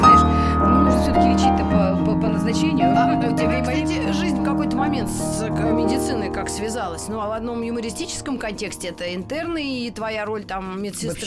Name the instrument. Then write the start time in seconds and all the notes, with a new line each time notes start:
grand piano
0.03 D#1 D#2 D#6
0.60 G3 D#4 F4
0.87 D#5
1.14 G3 D#4 F4 F5
1.43 G5
1.70 F2 D#5
1.99 D#3
2.26 G#3
2.53 D#3
2.80 C3 F5
2.95 F5
3.10 D#3
3.38 D#2 D#5
3.73 D#3
4.04 G3
4.39 D#3
4.78 A#2 G5
5.19 D#3 D#5
5.50 D#2
5.56 A#2
5.63 D#3 D#5
5.70 A#3
5.77 F4
5.84 G4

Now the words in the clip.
знаешь, ну, нужно все-таки лечить-то по, по, по назначению. А у тебя, кстати, жизнь в какой-то момент с медициной как связалась? Ну, а в одном юмористическом контексте это интерны и твоя роль там медсестры.